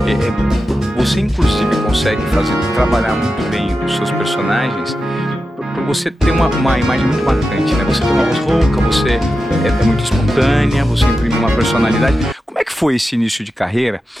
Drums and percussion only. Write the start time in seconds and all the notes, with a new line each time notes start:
0.07 snare, high conga, shekere
0.20 closed hi-hat, high conga, shekere
0.38 kick, shekere
0.50 kick, snare, closed hi-hat, high conga, shekere
0.68 snare, closed hi-hat, shekere
0.81 closed hi-hat, high conga, shekere
0.98 snare, shekere
1.11 closed hi-hat, low conga, shekere
1.28 kick, closed hi-hat, shekere
1.41 kick, closed hi-hat, high conga, shekere
1.58 snare, high conga, shekere
1.72 snare, closed hi-hat, shekere
1.89 kick, snare, closed hi-hat, shekere
2.02 closed hi-hat, high conga, shekere
2.19 snare, high conga, shekere
2.32 kick, snare, open hi-hat, low conga, shekere
2.48 closed hi-hat, high conga, shekere
2.62 closed hi-hat, high conga, shekere
2.78 kick, shekere
2.92 kick, snare, closed hi-hat, high conga, shekere
3.09 closed hi-hat, shekere
3.22 closed hi-hat, high conga, shekere
3.39 snare, high conga, shekere
3.52 closed hi-hat, low conga, shekere
3.68 kick, closed hi-hat, shekere
6.21 kick, ride bell, shekere
6.38 kick, high conga, shekere
6.52 snare, ride bell, shekere
6.68 kick, snare, shekere
6.81 ride bell, high conga, shekere
6.98 high conga, shekere
7.11 open hi-hat, low conga, shekere
7.28 kick, ride bell, high conga, shekere
7.41 ride bell, high conga, shekere
7.59 snare, shekere
7.71 kick, snare, ride bell, high conga, shekere
7.88 snare, low conga, shekere
8.01 ride bell, high conga, shekere
8.17 high conga, shekere
8.31 snare, ride bell, low conga, shekere
8.48 ride bell, shekere
8.61 kick, ride bell, high conga, shekere
8.78 kick, high conga, shekere
8.92 snare, ride bell, shekere
9.08 kick, snare, ride bell, shekere
9.22 ride bell, high conga, shekere
9.38 snare, high conga, shekere
9.51 open hi-hat, low conga, shekere
9.68 kick, ride bell, high conga, shekere
9.81 ride bell, shekere
9.99 shekere
10.11 kick, snare, ride bell, high conga, shekere
10.28 snare, ride bell, shekere
10.41 snare, ride bell, high conga, shekere
10.57 high conga, shekere
10.70 open hi-hat, low conga, shekere
10.88 shekere
11.01 kick, ride bell, shekere
11.18 kick, high conga, shekere
11.30 snare, ride bell, shekere
11.48 kick, snare, shekere
11.61 ride bell, shekere
11.78 snare, high conga, shekere
11.91 open hi-hat, low conga, shekere
12.08 kick, ride bell, shekere
12.21 ride bell, high conga, shekere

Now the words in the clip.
É, é, você, inclusive, consegue fazer trabalhar muito bem os seus personagens por você ter uma, uma imagem muito marcante, né? Você tem uma voz rouca, você é, é, muito espontânea, você imprime uma personalidade. Como é que foi esse início de carreira